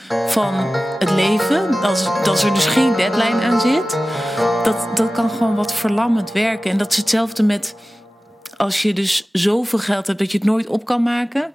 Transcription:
0.11 A#2 C#5
0.43 C#3
0.59 C3
0.74 C#3 A#4
1.06 D#3 G#4
1.22 F3
1.39 F#3 A#4
1.73 C5
1.88 C#5
2.06 F3 C5
2.15 C#5
2.22 D#3 C5
2.33 C#5
2.39 C#3 C5
2.58 D#3
2.76 F3 A#4
2.94 F#3
3.13 G#3 G#4
3.32 F#3
3.51 F3 A4
3.93 D#3
4.14 C#3
4.37 A#2 F3 A#3 D5

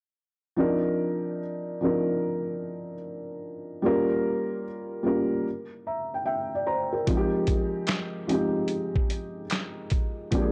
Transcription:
0.56 F3 C4 D4 D#4 A#4
1.81 F3 C4 D4 D#4 A#4
3.82 G3 A#3 C#4 F4 A#4
5.03 G3 A#3 C#4 F4 A#4
5.87 E5 A#5
6.14 G5
6.26 E5 G5
6.55 D5
6.67 C5 A#5
6.93 A#4
7.07 F3 G#3 C4 D#4 F4, kick, closed hi-hat
7.17 G4
7.47 kick, closed hi-hat
7.87 snare, clap, closed hi-hat
8.27 F3 G#3 C4 D#4 G4, closed hi-hat
8.68 closed hi-hat
8.96 kick
9.10 closed hi-hat
9.50 snare, clap, closed hi-hat
9.90 kick, closed hi-hat
10.31 F3 G#3 A#3 D4 G4, kick, closed hi-hat
10.41 G#4

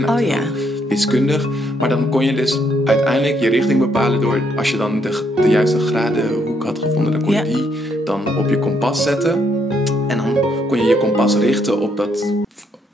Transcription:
Already playing: C#3 C5
0.00 G#4
0.36 C#4
0.55 G#4
0.91 G#3
1.08 C#3 G#4
1.44 C#4
1.80 D#3 G#4
1.99 C#4
2.35 G#4
2.52 C#3 C#4
2.70 G#4
2.89 C#5
3.07 C#4
3.42 F4
3.60 G#3
3.95 C#3 G#4 A#4
4.14 C#4
4.25 A#4
4.30 G#4
4.50 G#4
4.68 C#4
5.04 G#4
5.37 D#3 A#3 F#4
5.58 A#4
5.94 D#4
6.10 D#4
6.30 A#4
6.47 A#3
6.83 D#3 A#4
7.01 D#4
7.37 A#4
7.55 D#4
7.91 A#4
8.26 C#3 C#4 D#5
8.45 G#4
8.81 C#4
8.99 C#5
9.18 F4
9.35 G#3
9.70 C#3 G#4
9.89 C#4
10.25 G#4
10.36 C#5
10.43 C#4 A#4
10.79 G#4 C5
11.15 G#3 D#4
11.33 G#4
11.69 D#4
12.05 G#4
12.23 G#3

